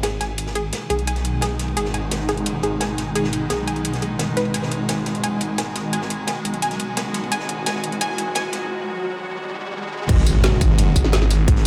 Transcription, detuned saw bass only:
Already playing: G#1
0.21 G#1
0.90 B1
1.77 G#1
2.11 G#1
2.63 G#1
2.98 G#1
3.50 B1
4.37 G#1
4.54 G#1
4.89 G#1
5.41 G#1
5.75 G#1
6.45 B1
7.32 G#1
7.66 G#1
8.18 G#1
8.53 G#1
10.09 G#1
10.44 G#1
10.96 G#1
11.30 G#1

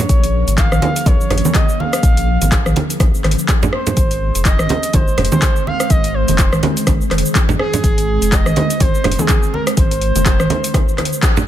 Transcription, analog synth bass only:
0.10 A#1
0.48 G#1
0.72 A#1
1.06 A#1
1.30 G#1
2.03 A#1
2.42 G#1
2.66 A#1
3.00 A#1
3.24 G#1
3.97 G#1
4.35 F1
4.60 G#1
4.94 G#1
5.18 F1
5.90 G#1
6.29 F1
6.53 G#1
6.87 G#1
7.12 F1
7.84 G#1
8.22 F1
8.47 G#1
8.81 G#1
9.05 F1
9.77 G#1
10.16 F1
10.40 G#1

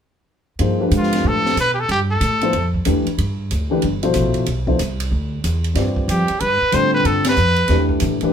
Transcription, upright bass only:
0.59 G2
0.91 G#2
1.25 A2
1.57 B2
1.89 G2
2.21 A2
2.53 F2
2.87 E2
3.07 muted upright bass stroke
3.18 G2
3.51 D2
3.84 G1
4.15 A1
4.36 muted upright bass stroke
4.47 B1
4.79 C2
5.11 D2
5.44 E2
5.75 G2
6.08 F2
6.29 muted upright bass stroke
6.41 G2
6.62 muted upright bass stroke
6.73 A2
7.05 G2
7.37 F2
7.69 E2
8.02 A2
8.22 muted upright bass stroke

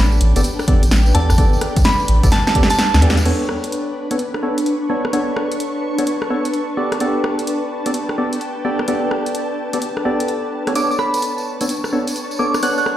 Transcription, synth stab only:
Already playing: B3 G4 A4 D5
0.36 B3 G4 A4 D5
0.68 B3 G4 A4 D5
1.15 B3 G4 A4 D5
1.38 B3 G4 A4 D5
2.24 B3 G4 A4 D5
2.55 B3 G4 A4 D5
3.02 B3 G4 A4 D5
3.26 B3 D4 A4 C#5
4.11 B3 D4 A4 C#5
4.43 B3 D4 A4 C#5
4.90 B3 D4 A4 C#5
5.13 B3 D4 A4 C#5
5.98 B3 D4 A4 C#5
6.30 B3 D4 A4 C#5
6.77 B3 G4 A4 D5
7.01 B3 G4 A4 D5
7.86 B3 G4 A4 D5
8.18 B3 G4 A4 D5
8.65 B3 G4 A4 D5
8.88 B3 G4 A4 D5
9.73 B3 G4 A4 D5
10.05 B3 G4 A4 D5
10.67 B3 G4 A4 C#5
10.76 B3 D4 A4 C#5
11.61 B3 D4 A4 C#5
11.93 B3 D4 A4 C#5
12.39 B3 D4 A4 C#5
12.63 B3 D4 A4 C#5

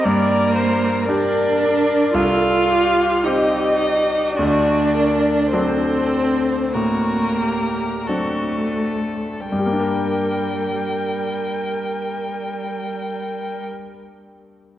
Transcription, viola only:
0.04 D5
0.55 C5
1.07 A#4
2.13 A4
2.71 G4
3.26 G4
4.36 F#4
4.93 A#4
5.52 A4
6.74 F#4
7.37 G4
8.06 F#4
9.50 A#4

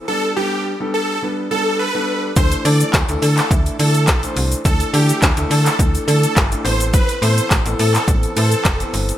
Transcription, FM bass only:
2.37 D2
2.65 D3
2.94 D2
3.09 D2
3.22 D3
3.51 D2
3.79 D3
4.08 B1
4.36 C2
4.65 D2
4.94 D3
5.22 D2
5.37 D2
5.51 D3
5.79 D2
6.08 D3
6.37 G1
6.65 A1
7.22 A2
7.51 A1
7.66 A1
7.79 A2
8.08 A1
8.37 A2
8.65 F1
8.94 G1

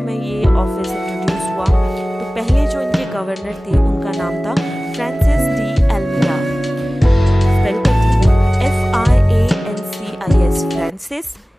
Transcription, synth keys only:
Already playing: C#3 B3 F4 D5
0.43 F#3 E4 F#4 A4 B4 E5
1.67 F#3 F#4 G#4
1.71 A4 C#5 D#5
3.71 E3 C#4
3.75 F#4 G#4
5.36 C#3 B3 C#4 E4
6.17 C#3 B3 D4 F4
7.01 F#3 E4 F#4 A4 B4
8.21 F#3 F#4 G#4
8.25 A4 C#5 D#5
10.27 E3 C#4
10.32 F#4 G#4

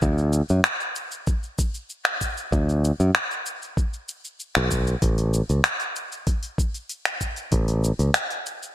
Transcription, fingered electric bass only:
0.03 D2
0.50 F#2
2.52 D2
3.00 F#2
4.57 B1
5.02 A1
5.50 C#2
7.52 A1
7.99 C#2

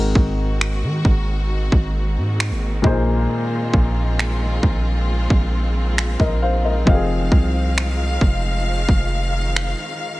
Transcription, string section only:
Already playing: D#3 G#3 A#3 C4 F#4
2.84 F4
6.87 D#3 F3 F5

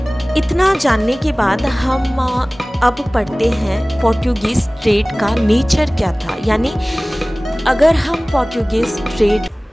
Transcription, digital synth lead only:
0.06 D#5
0.29 D#5
0.90 D#5
1.91 F#5
2.60 B5
3.75 E5
3.99 E5
5.05 F#5
5.14 E5
5.37 C#5
7.45 E5
7.68 E5
8.28 E5
9.29 F#5

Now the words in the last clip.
इतना जानने के बाद हम अब पढ़ते हैं पोर्टुगीज ट्रेड का नेचर क्या था। यानी अगर हम पोर्टुगीज ट्रेड